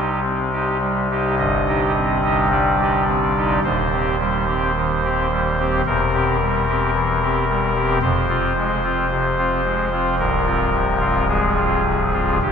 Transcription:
Already playing: C2 C3 D#4 G4
0.24 C4
0.53 D#4 G4
0.81 G3
1.11 D#4 G4
1.39 G1 G2 D#5
1.68 D#4 G4
1.96 C4
2.24 D#4 G4
2.51 G3 D5
2.81 D#4 G4
3.08 C4
3.37 D#4 G4
3.64 D#1 D#2 C5
3.93 C4 G4
4.21 G3
4.48 C4 G4
4.76 D#3
5.04 C4 G4
5.31 G3
5.59 C4 G4
5.86 E1 E2 A#4
6.13 C4 G4
6.41 G3
6.68 C4 G4
6.95 E3
7.22 C4 G4
7.49 G3
7.75 C4 G4
8.02 F1 F2 C5
8.29 C4 F4
8.56 G#3
8.84 C4 F4
9.11 C3
9.38 C4 F4
9.65 G#3
9.92 C4 F4
10.19 C1 C2 A#4
10.46 C4 F4
10.74 C3
11.01 C4 F4
11.28 G#3 G#4
11.57 C4 F4
11.85 C3
12.13 C4 F4
12.42 G1 G2 G4

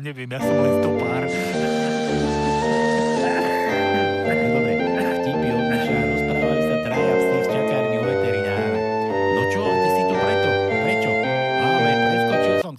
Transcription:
0.40 G2 A#3 D4 D5
0.44 G2
0.97 F2 F5
1.53 D#2 G5
2.08 D2
2.26 A5
2.61 D#2 A#5
3.16 F2 A5
3.66 A3 D#4 C5
3.71 G2 G5
4.25 D#2 F5
4.79 F2 G5
4.87 A5
4.94 G5
5.02 A5
5.11 G5
5.19 A5
5.26 G5
5.33 D#2 A5
5.42 G5
5.50 A5
5.58 G5
5.87 D2 F5
6.41 D#2 D#5
6.91 A3 D#4 C5
6.96 F#2 C5
7.49 A2 D#5
8.03 G2 F#5
8.57 A2
8.75 A5
9.10 G2 A#5
9.63 F#2 A5
10.13 D4 A#4 G5
10.17 G2
10.70 A2 F5
11.23 C3 G5
11.78 A#2
12.32 G2 D#5

